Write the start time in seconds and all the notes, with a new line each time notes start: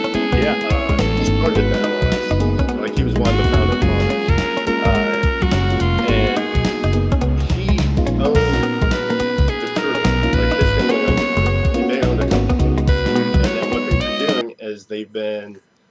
Already playing: A3 B3 C#4 E4 A4
0.04 C#4, closed hi-hat
0.14 G#3 B3 C4 E4 G#4, muted clean electric guitar stroke, muted fingered electric bass stroke, closed hi-hat
0.21 C#4
0.32 B1 B3, kick, closed hi-hat
0.42 A3, closed hi-hat
0.61 muted clean electric guitar stroke, closed hi-hat
0.70 C#5, kick, closed hi-hat
0.89 G#3, kick, closed hi-hat
0.99 A1 B3 A4, snare, closed hi-hat
1.17 A3 B3 C#4 D#4, closed hi-hat
1.27 G#1, muted clean electric guitar stroke, closed hi-hat
1.46 A3, closed hi-hat
1.55 G#1 G#3 B3 D#4 F#4 B4, closed hi-hat
1.74 muted clean electric guitar stroke, snare, closed hi-hat
1.84 D#4, closed hi-hat
2.02 B1, kick, closed hi-hat
2.12 muted fingered electric bass stroke, snare, closed hi-hat
2.31 F#1 D#4, closed hi-hat
2.40 A#3 B3 D#4 G#4, muted clean electric guitar stroke, closed hi-hat
2.59 C#4, kick, closed hi-hat
2.69 B3, closed hi-hat
2.87 muted clean electric guitar stroke, closed hi-hat
2.97 B1, kick, closed hi-hat
3.16 G#3, closed hi-hat
3.25 G#1 F#4, muted clean electric guitar stroke, snare, closed hi-hat
3.44 A#3 B3 D#4 F#4, kick, closed hi-hat
3.54 F1 C#4, kick, closed hi-hat
3.72 B3, closed hi-hat
3.82 F#1 F#3 G#3 A#3 C#4 F4 G#4, kick, closed hi-hat
4.00 muted clean electric guitar stroke, snare, closed hi-hat
4.10 C#4, closed hi-hat
4.28 F1 A#4, kick, closed hi-hat
4.38 snare, closed hi-hat
4.57 C#4, closed hi-hat
4.67 G#3 A#3 C#4 F4 A#4, muted clean electric guitar stroke, muted fingered electric bass stroke, closed hi-hat
4.85 G#1 A#3, kick, closed hi-hat
4.95 G#3, closed hi-hat
5.14 muted clean electric guitar stroke, closed hi-hat
5.23 kick, closed hi-hat
5.42 F#3 F#4, kick, closed hi-hat
5.51 F#1 C#4, snare, closed hi-hat
5.70 G#3 A#3 C#4 F4, closed hi-hat
5.80 F1 F4, muted clean electric guitar stroke, closed hi-hat
5.98 A#3, closed hi-hat
6.08 G#1 G#3 A#3 B3 D#4 F#4, closed hi-hat
6.27 muted clean electric guitar stroke, closed hi-hat
6.36 D#4 G#4, closed hi-hat
6.55 B1, kick, closed hi-hat
6.65 muted fingered electric bass stroke, snare, closed hi-hat
6.84 F#1 D#4, closed hi-hat
6.93 A#3 B3 D#4 G#4, muted clean electric guitar stroke, closed hi-hat
7.12 C#4, kick, closed hi-hat
7.21 C#2 B3, closed hi-hat
7.40 muted clean electric guitar stroke, closed hi-hat
7.50 B1, kick, snare, closed hi-hat
7.69 G#3, kick, closed hi-hat
7.78 C#2, muted clean electric guitar stroke, snare, closed hi-hat
7.97 G#3 B3 D#4 F4, kick, closed hi-hat
8.07 A#1 C#4, closed hi-hat
8.25 B3, closed hi-hat
8.35 B1 A#4, kick, closed hi-hat, crash
8.53 A#2 C#4 D#4 F#4, muted clean electric guitar stroke, snare, closed hi-hat
8.63 B3, closed hi-hat
8.82 A#1 G#3, kick, closed hi-hat
8.91 B4, muted clean electric guitar stroke, snare, closed hi-hat
9.10 A#3, closed hi-hat
9.20 B3, muted fingered electric bass stroke, closed hi-hat
9.38 C#2, kick, closed hi-hat
9.48 G#4, muted clean electric guitar stroke, closed hi-hat
9.67 closed hi-hat
9.76 D#4 A#4, snare, closed hi-hat
9.95 C#4, closed hi-hat
10.05 B1 B3, snare, closed hi-hat
10.23 A#3 C#4 D#4 F4, muted clean electric guitar stroke, closed hi-hat
10.33 A#1 B4, kick, closed hi-hat
10.51 D#4, closed hi-hat
10.61 G#1, kick, closed hi-hat
10.79 A#3 B3 C#4 F#4, muted clean electric guitar stroke, snare, closed hi-hat
10.89 A#3 B3 C#4 G#4 C#5, closed hi-hat
11.08 B1 F#3 A#3 B3 C#4 G#4, kick, closed hi-hat
11.17 muted fingered electric bass stroke, muted clean electric guitar stroke, snare, closed hi-hat
11.37 F#1 G#3, closed hi-hat
11.46 B3, closed hi-hat
11.65 kick, closed hi-hat
11.74 A#3 B3 C#4 F4, muted clean electric guitar stroke, closed hi-hat
11.82 F#4
11.93 closed hi-hat
12.02 B1 D#4, snare, closed hi-hat
12.21 C#4, closed hi-hat
12.31 G#1 A#3 B3 C#4 F#4, snare, closed hi-hat
12.50 B3, kick, closed hi-hat
12.59 C#2 G#3 B3 D#4 F#4, muted clean electric guitar stroke, kick, closed hi-hat
12.78 G#3, closed hi-hat
12.88 B4, kick, closed hi-hat
13.06 G#3 B3 D#4 F#4, muted clean electric guitar stroke, snare, closed hi-hat
13.16 B3, closed hi-hat
13.34 C#2 F#3, kick, closed hi-hat
13.44 C#5, muted clean electric guitar stroke, snare, closed hi-hat
13.62 G#3, closed hi-hat
13.72 B3, muted fingered electric bass stroke, closed hi-hat
13.91 B1, kick, closed hi-hat
14.00 D#5, muted clean electric guitar stroke, closed hi-hat
14.20 closed hi-hat
14.29 D#4, snare, closed hi-hat